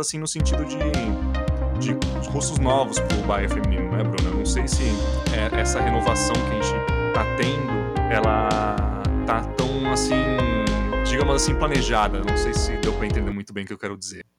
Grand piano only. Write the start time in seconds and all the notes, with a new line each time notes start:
5.52 F4
5.79 G4
6.06 C5
6.60 A#4
6.87 A#4
7.14 C5
7.68 G#4
7.95 G4
8.23 F4
9.85 G#4
10.12 D#5
10.38 C5
10.92 C5
11.19 A#4
12.28 G#4